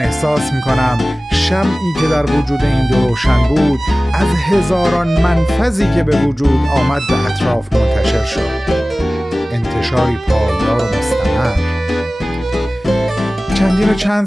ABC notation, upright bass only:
X:1
M:4/4
L:1/8
Q:"Swing" 1/4=188
K:C
V:1 name="Upright bass" clef=bass
D,,4 A,,,4 | E,,4 B,,,4 | A,,,4 B,,,2 C,,2 | _D,,4 _A,,,4 |
C,,4 A,,,4 | D,,4 G,,,4 | C,,4 C,,2 D,,2 | E,,4 _E,,4 |
D,,2 B,,,2 C,,2 D,,2 | E,,4 B,,,4 | A,,,4 E,,,4 |]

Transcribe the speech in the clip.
احساس می‌کنم شمعی که در وجود این دو روشن بود از هزاران منفذی که به وجود آمد به اطراف منتشر شد. انتشاری پایدار و مستمر. چندین و چند